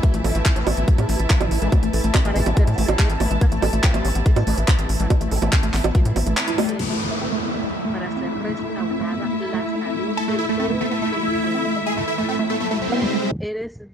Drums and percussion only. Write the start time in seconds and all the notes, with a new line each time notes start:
0.03 kick, closed hi-hat
0.14 closed hi-hat
0.24 open hi-hat, high bongo
0.35 closed hi-hat
0.46 kick, clap, closed hi-hat
0.56 closed hi-hat
0.67 open hi-hat, high bongo
0.77 closed hi-hat
0.88 kick, closed hi-hat
0.98 closed hi-hat, high bongo
1.09 open hi-hat
1.19 closed hi-hat
1.30 kick, clap, closed hi-hat
1.41 closed hi-hat, high bongo
1.51 open hi-hat
1.62 closed hi-hat
1.72 kick, closed hi-hat, high bongo
1.83 closed hi-hat
1.93 open hi-hat
2.04 closed hi-hat
2.15 kick, clap, closed hi-hat, high bongo
2.25 closed hi-hat
2.36 open hi-hat
2.46 closed hi-hat, high bongo
2.57 kick, closed hi-hat
2.67 closed hi-hat
2.78 open hi-hat
2.88 closed hi-hat, high bongo
2.99 kick, clap, closed hi-hat
3.10 closed hi-hat
3.20 open hi-hat, high bongo
3.31 closed hi-hat
3.41 kick, closed hi-hat
3.52 closed hi-hat
3.62 open hi-hat, high bongo
3.73 closed hi-hat
3.84 kick, clap, closed hi-hat
3.94 closed hi-hat, high bongo
4.05 open hi-hat
4.15 closed hi-hat
4.26 kick, closed hi-hat
4.36 closed hi-hat, high bongo
4.47 open hi-hat
4.58 closed hi-hat
4.68 kick, clap, closed hi-hat, high bongo
4.79 closed hi-hat
4.89 open hi-hat
5.00 closed hi-hat
5.10 kick, closed hi-hat, high bongo
5.21 closed hi-hat
5.31 open hi-hat
5.42 closed hi-hat, high bongo
5.53 kick, clap, closed hi-hat
5.63 closed hi-hat
5.74 clap, open hi-hat
5.84 closed hi-hat, high bongo
5.95 kick, closed hi-hat
6.05 closed hi-hat
6.16 open hi-hat, high bongo
6.27 closed hi-hat
6.37 clap, closed hi-hat
6.48 closed hi-hat
6.58 open hi-hat, high bongo
6.69 closed hi-hat
6.79 crash